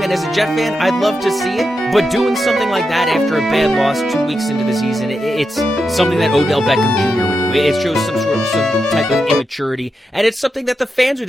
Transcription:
Already playing: viola D#3, cello G4, violin G5
0.04 violin G5
0.23 cello F4, violin F5 A#5
0.41 cello D#4, violin D#5 G5
0.62 violin A#5
0.81 cello B3, viola B3, violin B4 B5
1.00 cello D4, violin D5 G5
1.20 cello G4, violin G5 B5
1.39 cello F#4, violin F#5 G5
1.58 cello E4, violin E5 B5
1.77 cello F#4, violin F#5 G5
1.97 cello E4, violin E5
2.16 cello G4, violin G5
2.36 cello C#5, violin E5 C#6
2.55 cello B4, violin G5 B5
2.75 cello A4, violin E5 A5
2.94 cello B4, violin G5 B5
3.14 viola A3, cello C#4, violin C#5
3.33 cello E4, violin E5
3.53 cello G4, violin C#5 G5
3.72 cello F#4, violin E5 F#5
3.92 viola B3, cello E4, violin B4 E5
4.13 cello D4, violin D5
4.34 viola A3, cello A3, violin A4 F#5
4.55 violin D5
4.75 violin F#5
4.96 violin D5
5.17 violin E5
5.37 violin C#5
5.56 cello D2, viola D4, violin B4 D5
5.77 cello E2, viola E4, violin E5
5.97 cello F#2, viola F#4, violin F#5
6.17 cello A2, viola A4, violin A5
6.37 cello F#2, viola F#4, violin A4 F#5
6.46 cello G2, viola G4, violin G5
6.56 cello A2, viola A4, violin A5
6.66 cello B2, viola B4, violin B5
6.75 cello A2, violin F#4 A5, viola A4
6.94 cello G2, viola G4, violin G5
7.15 cello F#2, viola F#4, violin A4 F#5
7.55 violin D5
7.94 cello A2, viola E4, violin B4 C#5
8.14 cello A2, viola E4, violin C#5
8.33 cello A2, viola E4, violin D5
8.53 cello A2, viola E4, violin E5
8.72 cello A2, viola E4, violin C#5
8.84 violin D5
8.91 cello A2, viola E4, violin E5
9.03 violin F#5
9.10 cello C#3, viola A4, violin B4 E5
9.30 cello C#3, viola A4, violin D5

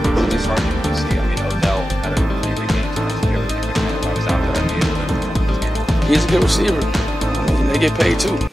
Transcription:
Already playing: analog synth pad A#3 G5 A5 D6
0.04 analog synth bass D1, electric grand piano G2 A#3 D4 G4 A4, clean electric guitar G3, kick, closed hi-hat
0.18 clean electric guitar F3
0.31 analog synth bass D1, clean electric guitar D4, closed hi-hat
0.44 analog synth bass D1, clean electric guitar G3, closed hi-hat
0.57 analog synth bass D2, clean electric guitar G3, kick, snare, clap, closed hi-hat
0.71 clean electric guitar C4, closed hi-hat
0.84 analog synth bass D2, electric grand piano G2 A#3 D4 G4 A4, clean electric guitar C4, closed hi-hat
0.97 clean electric guitar D3, closed hi-hat
1.11 analog synth bass G1, clean electric guitar G3, kick, closed hi-hat
1.24 clean electric guitar F3
1.37 analog synth bass G1, clean electric guitar D4, closed hi-hat
1.51 clean electric guitar G3, closed hi-hat
1.64 analog synth bass G1, clean electric guitar G3, kick, snare, clap, closed hi-hat
1.77 clean electric guitar C4, closed hi-hat
1.90 analog synth bass G1, clean electric guitar C4, closed hi-hat
2.04 analog synth bass G1, clean electric guitar D3, closed hi-hat
2.17 analog synth bass A1, electric grand piano A2 A3 C4 D#4 A4, clean electric guitar A3, analog synth pad C5 D#6, kick, closed hi-hat
2.30 clean electric guitar G3
2.43 analog synth bass A1, clean electric guitar D#4, closed hi-hat
2.57 analog synth bass A1, clean electric guitar A3, closed hi-hat
2.70 analog synth bass A1, clean electric guitar A3, kick, snare, clap, closed hi-hat
2.83 clean electric guitar D4, closed hi-hat
2.96 analog synth bass A1, electric grand piano A2 A3 C4 D#4 A4, clean electric guitar D4, closed hi-hat
3.10 clean electric guitar D#3, closed hi-hat
3.23 analog synth bass A1, clean electric guitar A3, kick, closed hi-hat
3.36 clean electric guitar G3
3.49 analog synth bass A1, clean electric guitar D#4, closed hi-hat
3.63 clean electric guitar A3, closed hi-hat
3.76 analog synth bass A2, electric grand piano A2 A3 C4 D#4 A4, clean electric guitar A3, kick, snare, clap, closed hi-hat
3.89 clean electric guitar D4, closed hi-hat
4.03 analog synth bass A1, clean electric guitar D4, closed hi-hat
4.16 analog synth bass A1, clean electric guitar D#3, closed hi-hat
4.29 analog synth bass D#1, electric grand piano A2 A3 C4 D#4 A4, clean electric guitar A3, kick, closed hi-hat
4.43 clean electric guitar G3
4.56 analog synth bass D#1, clean electric guitar D#4, clap, closed hi-hat
4.69 analog synth bass D#1, clean electric guitar A3, closed hi-hat
4.82 analog synth bass D#2, clean electric guitar A3, kick, snare, clap, closed hi-hat
4.95 clean electric guitar D4, closed hi-hat
5.09 analog synth bass D#2, electric grand piano A2 A3 C4 D#4 A4, clean electric guitar D4, kick, closed hi-hat
5.22 clean electric guitar D#3, closed hi-hat
5.35 analog synth bass A1, clean electric guitar A3, kick, closed hi-hat
5.49 clean electric guitar G3, snare
5.62 analog synth bass A1, clean electric guitar D#4, closed hi-hat
5.75 clean electric guitar A3, closed hi-hat
5.88 analog synth bass A1, clean electric guitar A3, kick, snare, closed hi-hat
6.02 clean electric guitar D4, snare, closed hi-hat
6.15 analog synth bass A1, clean electric guitar D4, snare, closed hi-hat
6.28 analog synth bass A1, clean electric guitar D#3, snare, closed hi-hat
6.42 analog synth bass A1, electric grand piano A2 A3 C4 D#4 A4, clean electric guitar A3, analog synth pad C5 A5 D#6, kick, closed hi-hat
6.55 clean electric guitar G3
6.68 analog synth bass A1, clean electric guitar D#4, closed hi-hat
6.82 analog synth bass A1, clean electric guitar A3, closed hi-hat
6.95 analog synth bass A1, clean electric guitar A3, kick, snare, clap, closed hi-hat
7.08 clean electric guitar D4, closed hi-hat
7.21 analog synth bass A1, electric grand piano A2 A3 C4 D#4 A4, clean electric guitar D4, closed hi-hat
7.35 clean electric guitar D#3, closed hi-hat
7.48 analog synth bass A1, clean electric guitar A3, kick, closed hi-hat
7.61 clean electric guitar G3
7.74 analog synth bass A1, clean electric guitar D#4, closed hi-hat
7.88 clean electric guitar A3, closed hi-hat
8.01 analog synth bass A2, electric grand piano A2 A3 C4 D#4 A4, clean electric guitar A3, kick, snare, clap, closed hi-hat
8.14 clean electric guitar D4, closed hi-hat
8.27 analog synth bass A1, clean electric guitar D4, closed hi-hat
8.41 analog synth bass A1, clean electric guitar D#3, closed hi-hat

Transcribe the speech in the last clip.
Is it disheartening when you see, I mean, Odell had a pretty big game tonight. Did you ever think, like, man, if I was out there, I'd be able to kind of contain him a little bit more? He's a good receiver. I mean, they get paid too.